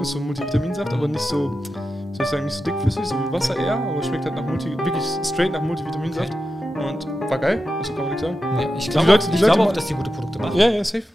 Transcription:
0.00 0.37 C#3 medium
0.00 1.28 D#4 soft
0.00 0.69 G#4 soft
0.00 0.38 B4 medium
0.38 0.83 C#3 medium
0.38 1.16 D#5 loud
0.70 0.84 G#4 soft
0.83 1.14 A#2 medium
0.83 1.02 A#4 medium
1.15 1.29 G#2 medium
1.15 2.20 B4 medium
1.30 1.74 G2 medium
1.30 3.10 F4 soft
1.75 2.19 G2 medium
2.20 2.63 G2 medium
2.20 2.65 D5 loud
2.65 3.10 G2 medium
2.65 2.82 G4 medium
2.97 3.11 G#4 medium
3.11 3.56 C3 medium
3.11 3.27 G4 medium
3.41 3.55 A#4 medium
3.56 4.01 C3 medium
3.56 4.47 G4 medium
4.02 4.47 C3 medium
4.02 4.93 F4 medium
4.33 4.94 A#3 soft
4.48 4.93 C3 medium
4.79 6.75 G4 medium
4.94 5.39 D#3 medium
4.94 6.60 C4 soft
4.94 6.15 F4 soft
5.40 5.84 D#3 medium
5.85 6.29 D#3 medium
6.16 6.74 F4 soft
6.30 6.73 D#3 medium
6.62 6.74 C4 medium
6.75 7.20 D#3 medium
6.75 8.55 G3 soft
6.75 7.06 D4 soft
6.75 7.67 A#4 soft
7.07 8.55 D4 soft
7.21 7.64 D#3 medium
7.21 7.51 G#4 medium
7.51 7.66 F#4 medium
7.66 8.11 D#3 medium
7.66 7.82 G4 medium
7.84 7.97 G#4 medium
7.97 8.11 G4 medium
8.12 8.41 D3 medium
8.12 8.42 F4 medium
8.42 8.56 C3 medium
8.42 8.57 G4 medium
8.56 9.00 A#2 medium
8.56 9.47 F3 soft
8.56 9.46 C#4 medium
8.56 8.87 G#4 medium
8.88 9.02 F4 medium
9.02 9.45 A#2 medium
9.02 9.33 G4 medium
9.33 9.48 E4 medium
9.48 9.92 D#3 medium
9.48 10.37 G3 soft
9.48 10.40 C4 soft
9.48 9.78 F4 medium
9.78 9.93 A#4 medium
9.93 10.36 D#3 medium
10.39 10.61 G#2 medium
10.39 10.61 G#3 medium
10.39 10.61 C4 medium
10.39 10.61 D#4 soft
10.39 10.61 G4 soft

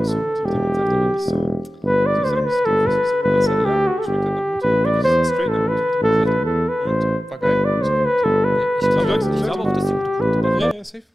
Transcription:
0.00 0.18 A1 loud
0.08 0.47 A4 medium
0.43 0.87 E1 medium
0.43 1.66 G4 medium
0.85 1.08 B1 medium
1.26 1.57 E1 loud
1.83 2.26 G1 loud
1.83 2.08 B4 loud
2.06 2.26 D5 medium
2.24 2.47 D2 medium
2.24 2.32 C5 loud
2.30 2.37 B4 medium
2.36 2.41 C5 loud
2.41 2.47 C5 medium
2.45 2.67 B4 loud
2.66 2.97 G1 medium
2.66 2.88 A4 loud
2.87 3.23 B4 medium
3.24 3.66 G1 loud
3.24 3.48 B4 loud
3.47 3.67 A4 medium
3.65 3.88 D2 medium
3.65 3.89 G4 loud
3.88 4.01 F#4 medium
3.99 4.08 A4 medium
4.06 4.38 G1 medium
4.06 4.62 G4 loud
4.62 5.07 A1 loud
4.62 4.87 B4 loud
4.86 5.04 D5 loud
5.04 5.28 E2 medium
5.04 5.31 C5 loud
5.29 5.50 B4 loud
5.46 5.77 A1 medium
5.46 5.70 A4 loud
5.69 6.03 B4 loud
6.02 6.46 A1 loud
6.02 6.24 A4 loud
6.26 6.43 B4 loud
6.44 6.67 E2 loud
6.44 6.70 A4 medium
6.69 6.89 B4 medium
6.85 7.17 A1 medium
6.85 7.19 C5 medium
7.42 7.85 G1 loud
7.42 7.67 B4 loud
7.65 7.84 D5 medium
7.82 8.06 D2 medium
7.82 8.07 C5 medium
8.05 8.26 B4 loud
8.24 8.56 G1 loud
8.24 8.46 A4 loud
8.45 8.81 B4 loud
8.81 9.23 G1 loud
8.81 9.06 B4 loud
9.05 9.24 A4 medium
9.22 9.45 D2 medium
9.22 9.45 G4 medium
9.47 9.63 F#4 medium
9.63 9.94 G1 loud
9.63 9.85 F#4 medium
9.84 10.22 G4 medium
10.19 10.62 A1 loud
10.19 10.43 B4 loud
10.43 10.60 C5 medium
10.61 10.71 E2 medium
10.61 10.71 D5 loud

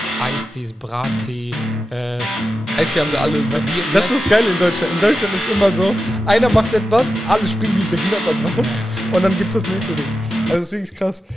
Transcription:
0.03 0.35 D2 loud
0.03 0.36 A2 loud
0.03 0.36 D3 loud
0.36 muted distorted electric guitar stroke medium
1.04 1.18 D2 medium
1.04 1.21 A2 medium
1.19 muted distorted electric guitar stroke medium
1.52 1.79 D2 medium
1.52 1.80 A2 medium
2.20 2.35 C3 medium
2.20 2.35 G3 loud
2.36 2.62 D2 medium
2.36 2.62 A2 medium
2.68 2.83 D2 loud
2.68 2.84 A2 loud
2.85 3.17 G2 medium
2.85 3.17 D3 loud
2.85 3.17 G3 loud
3.19 3.34 D2 medium
3.19 3.34 A2 medium
3.35 3.50 D2 medium
3.35 3.50 A2 medium
3.51 3.65 D2 medium
3.51 3.66 A2 medium
3.67 3.99 D2 medium
3.67 3.99 A2 medium
3.67 4.00 D3 loud
3.99 4.32 C3 medium
3.99 4.32 G3 loud
3.99 4.32 C4 loud
4.32 4.97 E2 medium
4.32 4.98 B2 loud
4.32 4.98 E3 loud
4.98 5.14 G2 medium
4.98 5.14 D3 medium
5.15 5.31 D2 medium
5.15 5.31 A2 loud
5.34 5.64 D2 medium
5.34 5.64 A2 medium
5.34 5.65 D3 loud
5.66 5.81 D2 medium
5.66 5.81 A2 medium
5.82 5.97 D2 medium
5.82 5.98 A2 medium
5.98 6.28 D2 medium
5.98 6.29 A2 medium
6.31 6.48 D2 medium
6.31 6.48 A2 medium
6.49 6.64 D2 medium
6.49 6.64 A2 medium
6.65 6.95 D2 medium
6.65 6.95 A2 medium
6.98 7.15 D2 medium
6.98 7.14 A2 medium
7.15 7.31 D2 medium
7.15 7.32 A2 medium
7.32 7.62 D2 medium
7.32 7.62 A2 medium
7.64 7.80 D2 medium
7.64 7.79 A2 medium
7.81 7.96 D2 medium
7.81 7.96 A2 medium
7.97 8.29 D2 medium
7.97 8.29 A2 medium
7.97 8.29 D3 medium
8.31 8.46 D2 medium
8.31 8.46 A2 medium
8.47 8.63 D2 medium
8.47 8.63 A2 medium
8.64 8.94 D2 medium
8.64 8.94 A2 medium
8.97 9.14 D2 medium
8.97 9.13 A2 medium
9.14 9.30 D2 medium
9.14 9.30 A2 medium
9.31 9.60 D2 medium
9.31 9.61 A2 medium
9.64 9.80 D2 medium
9.64 9.80 A2 medium
9.81 9.96 D2 medium
9.81 9.97 A2 medium
9.97 10.27 D2 medium
9.97 10.27 A2 medium
10.31 10.45 D2 medium
10.31 10.45 A2 medium
10.46 10.56 D2 medium
10.46 10.56 A2 medium

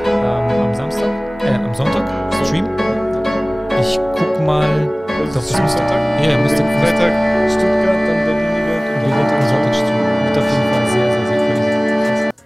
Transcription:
0.00 1.83 E2 medium
0.00 0.59 B3 medium
0.00 1.82 B3 medium
0.00 1.86 G#4 medium
0.00 1.86 B4 medium
0.04 0.12 G#3 medium
0.04 1.83 G#4 soft
0.04 0.13 B4 medium
0.04 1.83 E5 medium
0.49 0.57 G#3 medium
0.49 0.57 B4 soft
0.94 1.02 G#3 soft
0.94 1.05 B4 medium
1.40 1.49 G#3 medium
1.40 1.48 B4 soft
1.85 5.51 F#2 medium
1.85 1.93 A3 medium
1.85 5.55 C#4 medium
1.85 5.54 F#4 medium
1.85 5.54 A4 medium
1.85 1.94 C#5 soft
2.31 2.40 A3 soft
2.31 2.39 C#5 soft
2.78 2.86 A3 soft
2.78 4.26 A3 soft
2.78 2.86 C#5 soft
3.25 3.34 A3 soft
3.25 3.33 C#5 soft
3.70 3.78 A3 soft
3.70 5.51 F#4 soft
3.70 3.78 C#5 soft
3.70 5.51 C#5 soft
4.16 4.25 A3 soft
4.16 4.24 C#5 soft
4.61 4.69 A3 soft
4.61 4.69 C#5 soft
5.08 5.16 A3 soft
5.08 5.16 C#5 soft
5.53 9.07 B1 medium
5.53 9.07 A3 medium
5.53 9.12 D4 medium
5.53 9.08 F#4 medium
5.53 9.08 A4 medium
5.53 9.07 D5 medium
6.45 7.88 A3 soft
7.34 9.08 F#4 soft
7.34 9.08 D5 soft
9.12 12.31 B1 medium
9.12 12.31 A3 medium
9.12 12.31 D4 medium
9.12 12.31 F#4 medium
9.12 12.31 A4 medium
9.12 12.31 D5 medium
9.99 11.36 F#2 soft
10.86 12.31 F#4 soft
10.86 12.31 D5 medium

